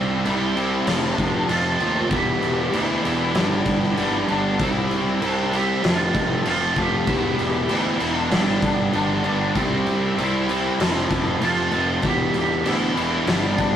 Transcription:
Already playing: picked electric bass C2, distorted electric guitar C3 G3 C4 E4, tonewheel organ G4 E5 C6
0.25 picked electric bass C2, distorted electric guitar C3 G3 C4 E4, crash
0.56 distorted electric guitar C3 G3 C4 E4, crash
0.87 picked electric bass F1, overdriven electric guitar F2 C3, distorted electric guitar F3 A3 C4 F4, tonewheel organ A4 A5, snare, crash
1.13 lead electric guitar D4
1.18 picked electric bass F1, kick, crash
1.48 picked electric bass F1, overdriven electric guitar F2 C3, distorted electric guitar F3 A3 C4 F4, crash
1.79 picked electric bass D#2, overdriven electric guitar F2 C3, distorted electric guitar F3 A3 C4 F4, crash
2.11 picked electric bass E1, overdriven electric guitar E2 B2, distorted electric guitar E3 G3 B3 E4, tonewheel organ G4 E5 B5, kick, crash
2.15 lead electric guitar G4
2.42 picked electric bass E1, crash
2.72 picked electric bass D2, overdriven electric guitar E2 B2, distorted electric guitar E3 G3 B3 E4, crash
3.03 picked electric bass E1, overdriven electric guitar E2 B2, distorted electric guitar E3 G3 B3 E4, crash
3.35 picked electric bass G1, distorted electric guitar G2 D3 G3 B3 D4, lead electric guitar E4, tonewheel organ D5, snare, crash
3.65 picked electric bass G1, kick, crash
3.83 snare
3.97 picked electric bass G1, distorted electric guitar G2 D3 G3 B3 D4, crash
4.28 picked electric bass G1, distorted electric guitar G2 D3 G3 B3 D4, crash
4.59 picked electric bass C2, distorted electric guitar C3 G3 C4 E4, tonewheel organ G4 E5 C6, kick, crash
4.91 picked electric bass C2, crash
5.21 picked electric bass C2, distorted electric guitar C3 G3 C4 E4, crash
5.29 lead electric guitar D4
5.53 distorted electric guitar C3 G3 C4 E4, lead electric guitar G4, crash
5.83 picked electric bass F1, overdriven electric guitar F2 C3, distorted electric guitar F3 A3 C4 F4, tonewheel organ A4 F5, snare, crash
6.15 picked electric bass F1, kick, crash
6.45 picked electric bass F1, overdriven electric guitar F2 C3, distorted electric guitar F3 A3 C4 F4, crash
6.76 picked electric bass F1, overdriven electric guitar F2 C3, distorted electric guitar F3 A3 C4 F4, lead electric guitar G4, kick, crash
7.07 picked electric bass E1, overdriven electric guitar E2 B2, distorted electric guitar E3 G3 B3 E4, tonewheel organ G4 E5 B5, kick, crash
7.39 picked electric bass E1, crash
7.69 picked electric bass D2, overdriven electric guitar E2 B2, distorted electric guitar E3 G3 B3 E4, crash
8.00 picked electric bass E1, overdriven electric guitar E2 B2, distorted electric guitar E3 G3 B3 E4, crash
8.16 lead electric guitar D4
8.31 picked electric bass G1, distorted electric guitar G2 D3 G3 B3 D4, tonewheel organ D5, snare, crash
8.35 lead electric guitar E4
8.62 picked electric bass G1, lead electric guitar D4, kick, crash
8.93 picked electric bass G1, distorted electric guitar G2 D3 G3 B3 D4, crash
9.22 picked electric bass G1, distorted electric guitar G2 D3 G3 B3 D4, crash
9.54 picked electric bass C2, distorted electric guitar C3 G3 C4 E4, tonewheel organ G4 E5 C6, kick, crash
9.86 picked electric bass C2, crash
10.18 picked electric bass C2, distorted electric guitar C3 G3 C4 E4, crash
10.48 distorted electric guitar C3 G3 C4 E4, crash
10.79 picked electric bass F1, overdriven electric guitar F2 C3, distorted electric guitar F3 A3 C4 F4, tonewheel organ A4 A5, snare, crash
11.10 picked electric bass F1, kick, crash
11.40 picked electric bass F1, overdriven electric guitar F2 C3, distorted electric guitar F3 A3 C4 F4, crash
11.71 picked electric bass F1, overdriven electric guitar F2 C3, distorted electric guitar F3 A3 C4 F4, crash
12.02 picked electric bass E1, overdriven electric guitar E2 B2, distorted electric guitar E3 G3 B3 E4, tonewheel organ G4 E5 B5, lead electric guitar G4, kick, crash
12.34 picked electric bass E1, crash
12.38 lead electric guitar G4
12.64 picked electric bass D2, overdriven electric guitar E2 B2, distorted electric guitar E3 G3 B3 E4, crash
12.95 picked electric bass E1, overdriven electric guitar E2 B2, distorted electric guitar E3 G3 B3 E4, crash
13.26 picked electric bass G1, distorted electric guitar G2 D3 G3 B3 D4, lead electric guitar E4, tonewheel organ D5 B5, snare, crash
13.50 lead electric guitar B3
13.58 picked electric bass G1, lead electric guitar D4, kick, crash

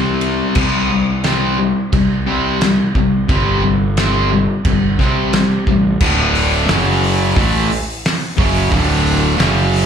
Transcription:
Already playing: fingered electric bass C2, distorted electric guitar C3 G3 C4
0.21 ride
0.55 fingered electric bass C2, distorted electric guitar C3 G3 C4, kick, crash
0.90 distorted electric guitar C3 G3
1.24 distorted electric guitar C3 G3 C4, snare, crash
1.58 distorted electric guitar C3 G3
1.93 fingered electric bass C2, distorted electric guitar C3 G3, kick, crash
2.26 distorted electric guitar C3 G3 C4
2.61 distorted electric guitar C3 G3, snare, crash
2.95 fingered electric bass C2, distorted electric guitar C3 G3, kick
3.28 fingered electric bass G1, distorted electric guitar C3 G3 C4, kick, crash
3.62 distorted electric guitar C3 G3
3.97 distorted electric guitar C3 G3 C4, snare, crash
4.31 distorted electric guitar C3 G3
4.65 fingered electric bass G1, distorted electric guitar C3 G3, kick, crash
4.99 fingered electric bass C3, distorted electric guitar C3 G3 C4, kick, snare
5.33 distorted electric guitar C3 G3, snare, crash
5.67 fingered electric bass A1, distorted electric guitar C3 G3, kick
6.00 fingered electric bass D1, distorted electric guitar D2 A2 D3, kick, crash
6.35 open hi-hat
6.68 fingered electric bass F#1, distorted electric guitar F#2 C#3 F#3, snare, open hi-hat
7.03 open hi-hat
7.36 fingered electric bass A1, distorted electric guitar A2 E3 A3, kick, open hi-hat
7.71 open hi-hat
8.05 snare, open hi-hat
8.37 fingered electric bass F#1, distorted electric guitar F#2 C#3 F#3, kick, open hi-hat
8.71 fingered electric bass D1, distorted electric guitar D2 A2 D3, kick, open hi-hat
9.06 open hi-hat
9.38 fingered electric bass F#1, distorted electric guitar F#2 C#3 F#3, snare, open hi-hat
9.73 open hi-hat

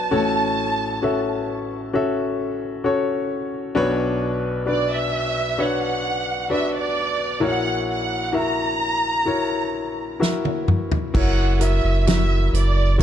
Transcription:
Already playing: grand piano F#3 D4 F#4 B4 C5 C#5, violin section A5
0.11 grand piano A1 A2 C#4 F#4 A4 C#5
1.02 grand piano C#4 F#4 A4 E5
1.93 grand piano C#4 F#4 A4 E5
2.84 grand piano C#4 F#4 A4 C#5
3.75 grand piano B1 B2 D4 F#4 B4 C#5
4.66 grand piano D4 F#4 B4 D5, violin section D5
4.92 violin section E5
5.58 grand piano D4 F#4 B4 C#5, violin section F#5
5.84 violin section F#5
6.50 grand piano D4 F#4 B4 D5, violin section E5
6.75 violin section D5
7.40 grand piano A#1 A#2 E4 F#4 A#4 C#5
7.45 violin section F#5
7.91 violin section F#5
8.33 grand piano E4 F#4 A#4 E5
8.37 violin section A#5
9.26 grand piano E4 F#4 A#4 C#5
10.20 grand piano E4 F#4 A#4 E5, snare
10.45 high tom
10.68 mid tom
10.91 floor tom
11.14 sub bass F#1, grand piano E4 F#4 A#4 C#5, violin section F#5, kick, crash
11.60 grand piano E4 F#4 A#4 E5, violin section E5, closed hi-hat
11.84 sub bass F#1
12.07 grand piano E4 F#4 A#4 E5, violin section E5, snare, closed hi-hat
12.53 sub bass F#1, violin section D5, closed hi-hat
12.98 grand piano E4 F#4

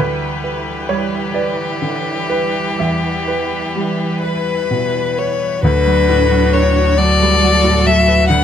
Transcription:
Already playing: grand piano D2 B4, cello E3, violin G4, string section B4
0.00 string section G3 E4
0.44 grand piano B4
0.89 grand piano G3 C#5
1.34 grand piano B4 D5
1.82 grand piano D3
2.30 grand piano B4
2.79 grand piano E2 E5, string section B4
3.28 grand piano B4
3.75 grand piano G3
4.22 violin B4, grand piano B4
4.71 grand piano B2
5.18 grand piano B4, violin C#5
5.62 sub bass D2, grand piano D2, string section F#3 F#4 A4, cello D4, viola F#4, violin B4
5.87 grand piano F#3
6.09 grand piano A2
6.30 grand piano F#3
6.53 grand piano B4, violin C#5
6.75 grand piano F#4
6.96 grand piano F#3, cello F#4, viola A4, violin D5
7.20 grand piano G3
7.42 grand piano F#3
7.64 grand piano A2
7.86 grand piano F#3, violin E5
8.08 grand piano B4
8.28 grand piano D2, cello D4, string section B4, viola B4, violin F#5

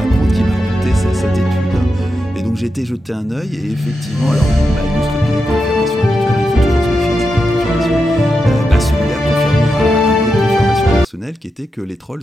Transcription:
Already playing: string section A3 E4 A4, violin section C5
0.00 cello section C4
0.09 double bass section F#1, cello section A3, string section F#4 C#5, french horn section F#4 A4, viola section F#4 A4, violin section A4 C#5 A5, taiko
0.36 viola section F#4 A4, violin section C#5 A5
0.64 double bass section F#1, viola section F#4 A4, violin section C#5 A5
0.90 viola section F#4 A4, violin section C#5 A5, taiko
1.18 double bass section F#1, cello section C#4, viola section F#4 A4, violin section C#5 A5
1.44 viola section F#4 A4, violin section C#5 A5
1.71 double bass section F#1, cello section B3, viola section F#4 A4, violin section B4 C#5 A5, taiko
1.98 viola section F#4 A4, violin section C#5 A5
2.14 cello section C#4, violin section C#5
2.26 timpani D3, cymbal swell
2.34 timpani D3
2.41 timpani D3
2.56 timpani D3
2.71 timpani D3
2.78 timpani D3
2.86 timpani D3
2.94 timpani D3
3.01 timpani D3
3.09 timpani D3
3.16 timpani D3
3.25 timpani D3
3.32 timpani D3
3.40 timpani D3
3.46 timpani D3
3.54 timpani D3
3.60 timpani D3
3.68 timpani D3
3.76 timpani D3
3.83 timpani D3
3.90 timpani D3
3.98 timpani D3
4.05 timpani D3
4.13 cello section C3, timpani D3, french horn section C4, violin section C5, trumpet section C5, flute C5
4.19 timpani D3
4.27 timpani D3, cello section D3, french horn section D4, violin section D5, trumpet section D5, flute D5
4.40 double bass section D2, cello section D3, timpani D3, viola section A3 F4, french horn section D4, string section D4 A4 D5, trumpet section D5, violin section D5, flute D5, taiko, impact
4.67 double bass section D2, viola section A3 E4
4.94 double bass section D2, viola section A3 F4
5.21 double bass section D2, viola section A3 D4, taiko low-mid
5.48 double bass section D2, viola section A3 F4, cello section A3, french horn section A4, violin section A5, trumpet section A5, flute A5
5.75 double bass section D2, viola section A3 E4
6.01 cello section G3, french horn section G4, violin section G5, flute G5, trumpet section G5, taiko low-mid
6.29 double bass section D2, viola section A3 D4, taiko low-mid
6.55 double bass section A#1, cello section F3, viola section A#3 D4, french horn section F4, string section A#4, violin section F5, trumpet section F5, flute F5, taiko
6.82 double bass section A#1, viola section A#3 C4
7.10 double bass section A#1, viola section A#3 D4
7.37 double bass section A#1, viola section A#3, taiko low-mid
7.62 double bass section A#1, cello section E3, viola section A#3 D4, french horn section E4, trumpet section E5, violin section E5, flute E5
7.91 double bass section A#1, viola section A#3 C4
8.16 cello section D3, french horn section D4, violin section D5, trumpet section D5, flute D5, taiko low-mid
8.43 double bass section A#1, cello section C3, viola section A#3, french horn section C4, violin section C5, trumpet section C5, flute C5, taiko low-mid
8.56 cello section D3, french horn section D4, violin section D5, trumpet section D5
8.60 flute D5
8.70 double bass section D2, cello section D3, viola section A3 F4, french horn section D4, string section A4, violin section D5, trumpet section D5, flute D5, taiko
8.98 double bass section D2, viola section A3 E4
9.25 double bass section D2, viola section A3 F4
9.52 double bass section D2, viola section A3 D4, taiko low-mid
9.77 double bass section D2, viola section A3 F4, cello section A3, french horn section A4, violin section A5, trumpet section A5, flute A5
10.06 double bass section D2, viola section A3 E4
10.32 cello section G3, french horn section G4, flute G5, violin section G5, trumpet section G5, taiko low-mid
10.59 double bass section D2, viola section A3 D4, taiko low-mid
10.85 double bass section A#1, cello section F3, viola section A#3 D4, string section D4 A#4 D5, french horn section F4, flute F5, violin section F5, trumpet section F5, taiko

